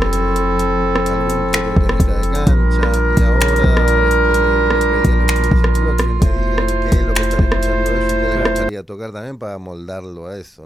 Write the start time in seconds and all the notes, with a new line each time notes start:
Already playing: F1 F3 C4 E4 A4
0.02 cross-stick
0.13 closed hi-hat
0.36 closed hi-hat
0.59 closed hi-hat
0.96 cross-stick
1.06 closed hi-hat
1.30 closed hi-hat
1.53 finger snap, closed hi-hat
1.76 F1, kick
1.89 cross-stick
2.00 F1, kick, closed hi-hat
2.23 closed hi-hat
2.35 closed hi-hat
2.47 A#1 G3 D4 F4 A#4, kick, closed hi-hat
2.83 cross-stick
2.94 closed hi-hat
3.17 A#1, kick, closed hi-hat
3.41 finger snap, closed hi-hat
3.48 closed hi-hat
3.56 closed hi-hat
3.64 A#1, kick
3.77 cross-stick
3.88 closed hi-hat
4.11 closed hi-hat
4.34 closed hi-hat
4.70 cross-stick
4.81 closed hi-hat
5.05 A#1, kick, closed hi-hat
5.28 finger snap, closed hi-hat
5.36 closed hi-hat
5.44 closed hi-hat
5.51 A#1, kick
5.64 cross-stick
5.75 closed hi-hat
5.98 cross-stick, closed hi-hat
6.22 F1 A3 E4 C5, kick, closed hi-hat
6.58 cross-stick
6.68 closed hi-hat
6.92 F1, kick, closed hi-hat
7.15 finger snap, closed hi-hat
7.23 closed hi-hat
7.31 closed hi-hat
7.39 F1, kick
7.52 cross-stick
7.63 closed hi-hat
7.86 closed hi-hat
8.09 closed hi-hat
8.45 cross-stick
8.56 closed hi-hat